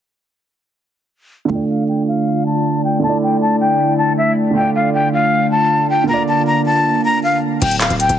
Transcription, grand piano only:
1.45 2.97 D3 medium
1.45 2.99 A3 medium
1.55 3.02 D5 medium
2.99 4.49 D3 medium
2.99 4.52 A3 medium
3.06 4.54 E4 medium
3.06 4.56 D5 medium
4.51 6.02 D3 medium
4.51 6.05 A3 medium
4.57 6.06 F4 medium
4.57 6.08 D5 medium
6.04 7.56 D3 medium
6.04 7.58 A#3 medium
6.10 7.59 F4 medium
6.10 7.61 D5 medium

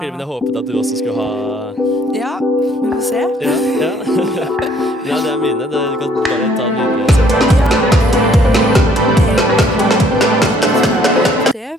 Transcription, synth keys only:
0.41 0.48 C4 medium
0.41 0.49 D4 medium
0.41 0.49 G4 medium
0.41 0.49 B4 medium
0.73 1.13 C4 medium
0.73 1.13 D4 medium
0.73 1.13 G4 medium
0.73 1.14 B4 medium
1.15 1.43 C4 medium
1.15 1.44 D4 medium
1.15 1.44 G4 medium
1.15 1.44 B4 medium
1.45 1.52 C4 medium
1.45 1.53 D4 medium
1.45 1.53 G4 medium
1.45 1.53 B4 medium
1.77 2.06 C4 medium
1.77 2.06 D4 medium
1.77 2.07 G4 medium
1.77 2.07 B4 medium
2.07 2.15 C4 medium
2.07 2.15 D4 medium
2.07 2.15 G4 medium
2.07 2.16 B4 medium
2.40 2.79 C4 medium
2.40 2.80 D4 medium
2.40 2.80 G4 medium
2.40 2.80 B4 medium
2.82 3.10 C4 medium
2.82 3.10 D4 medium
2.82 3.11 G4 medium
2.82 3.11 B4 medium
3.12 3.19 C4 medium
3.12 3.20 D4 medium
3.12 3.20 G4 medium
3.12 3.20 B4 medium
3.44 3.73 C4 medium
3.44 3.73 D4 medium
3.44 3.73 G4 medium
3.44 3.74 B4 medium
3.74 3.82 C4 medium
3.74 3.82 E4 medium
3.74 3.82 F#4 medium
3.74 3.83 A4 medium
4.07 4.46 C4 medium
4.07 4.46 E4 medium
4.07 4.47 F#4 medium
4.07 4.47 A4 medium
4.48 4.77 C4 medium
4.48 4.77 E4 medium
4.48 4.77 F#4 medium
4.48 4.78 A4 loud
4.79 4.86 C4 medium
4.79 4.86 E4 medium
4.79 4.86 F#4 medium
4.79 4.87 A4 medium
5.11 5.39 C4 medium
5.11 5.40 E4 medium
5.11 5.40 F#4 medium
5.11 5.40 A4 medium
5.41 5.48 C4 medium
5.41 5.49 E4 medium
5.41 5.49 F#4 medium
5.41 5.49 A4 medium
5.73 6.13 C4 medium
5.73 6.13 E4 medium
5.73 6.13 F#4 medium
5.73 6.14 A4 loud
6.15 6.44 C4 medium
6.15 6.44 E4 medium
6.15 6.44 F#4 medium
6.15 6.44 A4 medium
6.77 7.06 C4 medium
6.77 7.06 E4 medium
6.77 7.07 F#4 medium
6.77 7.07 C5 medium
7.08 7.15 C4 medium
7.08 7.15 D4 medium
7.08 7.16 G4 medium
7.08 7.16 B4 medium
7.40 7.79 C4 medium
7.40 7.80 D4 medium
7.40 7.80 G4 medium
7.40 7.80 B5 medium
7.81 8.10 C4 medium
7.81 8.10 D4 medium
7.81 8.11 G4 medium
7.81 8.11 B4 medium
8.12 8.19 C4 medium
8.12 8.19 D4 medium
8.12 8.20 G4 medium
8.12 8.20 B4 medium
8.44 8.73 C4 medium
8.44 8.73 D4 medium
8.44 8.73 G4 medium
8.44 8.74 B4 medium
8.74 8.82 C4 medium
8.74 8.82 D4 medium
8.74 8.82 G4 medium
8.74 8.83 B4 medium
9.06 9.46 C4 medium
9.06 9.46 D4 medium
9.06 9.47 G4 medium
9.06 9.47 B5 medium
9.48 9.77 C4 medium
9.48 9.77 D4 medium
9.48 9.77 G4 medium
9.48 9.78 B4 medium
9.78 9.86 C4 medium
9.78 9.86 D4 medium
9.78 9.86 G4 medium
9.78 9.87 B4 medium
10.11 10.39 C4 medium
10.11 10.40 D4 medium
10.11 10.40 G4 medium
10.11 10.40 B4 medium
10.41 10.48 C4 medium
10.41 10.49 E4 medium
10.41 10.49 F#4 medium
10.41 10.49 A4 medium
10.73 11.13 C4 medium
10.73 11.13 E4 medium
10.73 11.13 F#4 medium
10.73 11.14 A4 loud
11.15 11.43 C4 medium
11.15 11.44 E4 medium
11.15 11.44 F#4 medium
11.15 11.44 A4 loud
11.45 11.51 C4 medium
11.45 11.51 E4 medium
11.45 11.51 F#4 medium
11.45 11.51 A4 medium

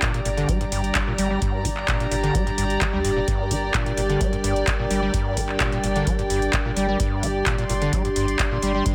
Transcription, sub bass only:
0.25 0.45 G1 loud
0.72 0.91 G1 medium
1.07 1.17 G1 medium
1.18 1.38 G1 medium
1.65 1.84 G1 medium
2.12 2.31 G1 loud
2.58 2.77 G1 medium
2.93 3.03 D2 medium
3.05 3.24 F1 medium
3.51 3.71 G1 medium
3.98 4.17 G1 loud
4.44 4.64 G1 medium
4.79 4.89 G1 medium
4.91 5.10 G1 medium
5.37 5.57 G1 medium
5.84 6.03 G1 loud
6.30 6.50 G1 medium
6.65 6.75 G1 medium
6.77 6.96 G1 medium
7.23 7.43 G1 medium
7.70 7.89 G1 loud
8.16 8.36 G1 medium
8.51 8.61 G1 medium
8.63 8.82 G1 medium

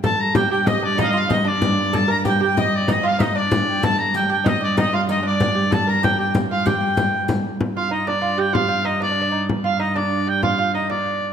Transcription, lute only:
0.04 0.35 A4 medium
0.36 0.50 G4 medium
0.51 0.84 G4 medium
0.83 0.97 D4 medium
0.98 1.13 D#4 medium
1.13 1.28 F4 medium
1.29 1.44 D#4 medium
1.45 1.94 D4 medium
1.93 2.08 A4 medium
2.08 2.24 A#4 medium
2.25 2.40 G4 medium
2.41 2.90 G4 medium
2.88 3.03 D#4 medium
3.03 3.18 F4 medium
3.19 3.35 D#4 medium
3.35 3.84 D4 medium
3.83 4.13 A4 medium
4.14 4.28 G4 medium
4.29 4.46 G4 medium
4.44 4.60 D#4 medium
4.61 4.77 D4 medium
4.77 4.93 D#4 medium
4.93 5.09 F4 medium
5.09 5.22 D#4 medium
5.23 5.53 D4 medium
5.55 5.70 G4 medium
5.70 5.87 A4 medium
5.87 6.02 A#4 medium
6.03 6.17 G4 medium
6.18 6.33 G4 medium
6.51 6.65 F4 medium
6.66 7.25 G4 medium
7.77 7.90 F4 medium
7.91 8.07 D#4 medium
8.08 8.21 D4 medium
8.21 8.39 F4 medium
8.38 8.55 G4 medium
8.53 8.67 F4 medium
8.69 8.84 F4 medium
8.85 9.00 D#4 medium
9.00 9.10 D4 medium
9.11 9.20 D4 medium
9.21 9.31 D4 medium
9.32 9.47 D#4 medium
9.64 9.79 F4 medium
9.79 9.95 D#4 medium
9.96 10.28 D4 medium
10.27 10.43 G4 medium
10.42 10.57 F4 medium
10.58 10.74 F4 medium
10.75 10.89 D#4 medium
10.90 11.33 D4 medium

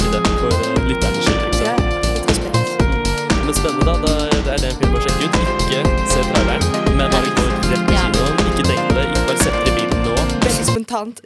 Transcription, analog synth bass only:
0.00 0.18 F1 medium
0.25 0.44 F1 medium
0.51 0.60 F2 medium
0.76 0.95 A#1 loud
1.02 1.11 A#1 medium
1.27 1.36 A#1 medium
1.52 1.62 A#1 medium
1.78 1.96 A#1 medium
2.03 2.22 A#1 medium
2.29 2.47 A#1 medium
2.54 2.63 A#2 medium
2.80 2.98 G1 loud
3.05 3.14 G1 medium
3.30 3.40 G1 medium
3.56 3.65 G1 medium
3.81 4.00 G1 medium
4.07 4.25 G1 medium
4.32 4.51 G1 medium
4.57 4.76 G1 medium
4.83 5.01 F1 loud
5.08 5.18 F1 medium
5.34 5.43 F1 medium
5.59 5.68 F1 medium
5.85 6.03 F1 medium
6.10 6.29 F1 medium
6.36 6.54 F1 medium
6.61 6.70 F2 medium
6.86 7.05 F1 loud
7.12 7.21 F1 medium
7.37 7.47 F1 loud
7.63 7.72 F1 medium
7.88 8.07 F1 medium
8.14 8.32 F1 medium
8.39 8.57 F1 medium
8.64 8.74 F2 medium
8.90 9.08 A#1 loud
9.15 9.24 A#1 medium
9.41 9.50 A#1 loud
9.66 9.75 A#1 medium
9.92 10.10 A#1 medium
10.17 10.35 A#1 medium
10.42 10.61 A#1 medium
10.68 10.75 A#2 medium

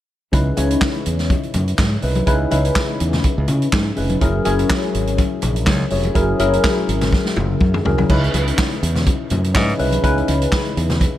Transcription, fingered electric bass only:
0.33 0.51 C#2 medium
0.58 0.75 C#2 medium
1.07 1.33 E2 medium
1.55 1.72 F#2 medium
1.79 1.96 G#2 medium
2.03 2.21 C2 medium
2.28 2.45 C#2 loud
2.52 2.69 C#2 medium
3.01 3.18 E2 medium
3.38 3.46 C#2 medium
3.49 3.66 C#3 medium
3.73 3.90 G#2 medium
3.98 4.15 F1 medium
4.22 4.39 F#1 medium
4.47 4.64 F#1 medium
4.95 5.21 G#1 medium
5.43 5.67 A#1 medium
5.67 5.84 C#2 medium
5.92 6.09 F1 medium
6.16 6.33 F#1 medium
6.40 6.57 F#1 medium
6.89 7.15 G#1 medium
7.37 7.54 F#1 medium
7.61 7.79 F#2 medium
7.85 8.03 C2 medium
8.10 8.27 C#2 medium
8.34 8.51 C#2 loud
8.83 9.09 E2 medium
9.31 9.56 F#2 medium
9.56 9.73 G#2 medium
9.80 9.97 C2 medium
10.04 10.21 C#2 medium
10.29 10.46 C#2 medium
10.77 11.04 E2 medium

